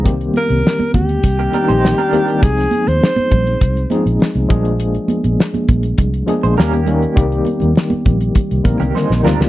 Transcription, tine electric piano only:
X:1
M:4/4
L:1/8
Q:1/4=101
K:Cm
V:1 name="Tine electric piano"
[E,G,B,CG]3 z2 [E,G,B,CE] z [E,G,B,CG] | [F,A,CEGA]3 z2 [F,A,CEA] z [F,A,B,DA]- | [F,A,B,DA]2 z3 [F,A,B,DA] [E,G,B,_DG] [E,G,B,DB] | [E,G,B,CG]3 z2 [D,E,G,B,CB] z [E,G,B,CF] |]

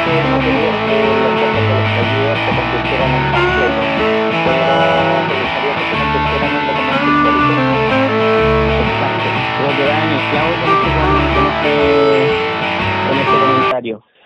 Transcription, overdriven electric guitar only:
X:1
M:4/4
L:1/8
Q:"Swing" 1/4=122
K:Amix
V:1 name="Overdriven electric guitar" clef=bass
[A,,E,] [A,,E,] [A,,E,] [A,,E,] [A,,F,] [A,,F,] [A,,E,] [A,,E,] | [A,,E,] [A,,E,] [A,,E,] [A,,E,] [A,,F,] [A,,F,] [A,,E,] [A,,E,] | [A,,E,] [A,,E,] [A,,E,] [A,,E,] [A,,F,] [A,,F,] [A,,E,] [A,,E,] | [D,A,] [D,A,] [D,A,] [D,A,] [D,B,] [D,B,] [D,A,] [D,A,] |
[A,,E,] [A,,E,] [A,,E,] [A,,E,] [A,,F,] [A,,F,] [A,,E,] [A,,E,] | [A,,E,] [A,,E,] [A,,E,] [A,,E,] [A,,F,] [A,,F,] [A,,E,] [A,,E,] | [A,,E,] [A,,E,] [A,,E,] [A,,E,] [A,,F,] [A,,F,] [A,,E,] [A,,E,] |]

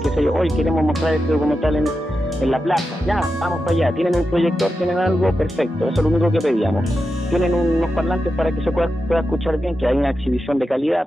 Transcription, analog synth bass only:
X:1
M:4/4
L:1/16
Q:1/4=66
K:Bdor
V:1 name="Analog synth bass" clef=bass
E,,6 D,, D,, B,,, B,,,2 z2 E,, ^E,,2 | F,, z F, F, z F,, F,,2 z G,, G,,2 z F,, B,,,2- | B,,,16 |]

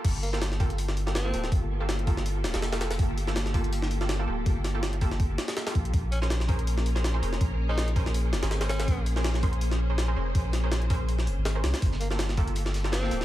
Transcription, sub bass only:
X:1
M:4/4
L:1/16
Q:"Swing 16ths" 1/4=163
K:Gm
V:1 name="Sub bass" clef=bass
G,,,12- G,,,2 D,,,2 | G,,,8- G,,,2 D,,, F,,,4- F,,, | G,,,12- G,,,2 D,,,2 | G,,,8- G,,,2 z4 B,,,2 |
B,,,12- B,,,2 F,,,2 | B,,,8- B,,,2 F,,, _A,,,4- A,,, | B,,,12- B,,,2 F,,,2 | B,,,8- B,,,2 F,,, _A,,,3 C,, z |
G,,,12- G,,,2 D,,,2 |]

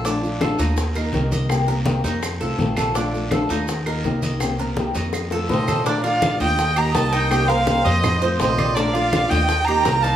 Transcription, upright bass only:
X:1
M:4/4
L:1/8
Q:1/4=165
K:Bb
V:1 name="Upright bass" clef=bass
B,,,3 E,,3 C,,2- | C,,3 F,,2 C,, B,,,2- | B,,,3 E,,3 C,,2- | C,,3 F,,3 B,,,2- |
B,,,3 E,,3 C,,2- | C,,3 F,,3 B,,,2- | B,,,3 E,,3 C,,2 |]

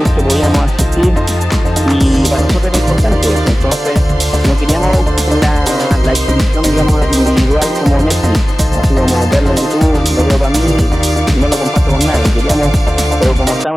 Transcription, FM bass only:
X:1
M:4/4
L:1/16
Q:"Swing 16ths" 1/4=123
K:Dphr
V:1 name="FM bass" clef=bass
F,,3 F,, z2 C,,3 F,,3 z F,,3 | E,,3 E,, z2 B,,,3 E,,3 z E,, z2 | D,,3 D,, z2 A,,,3 D,,3 z D,, z2 | C,,3 C,, z2 G,,,3 C,,3 z C,, z2 |
F,,3 F,, z2 C,,3 F,,3 z F,, z2 | E,,3 E,, z2 B,,,3 E,,3 z E,, z2 | D,,3 D,, z2 A,,,3 D,,3 z D,, z2 |]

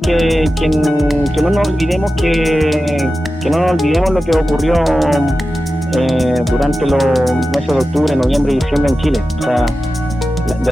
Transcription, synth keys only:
X:1
M:4/4
L:1/8
Q:"Swing 16ths" 1/4=112
K:Elyd
V:1 name="Synth keys"
[E,DGf]3 [E,DGf]4- [E,DGf] | [E,DGf]3 [E,DGf] z4 | [E,DGf]3 [E,DGf]4- [E,DGf] | [E,DGf]3 [E,DGf] z4 |
[D,Dcf]3 [D,Dcf]4- [D,Dcf] |]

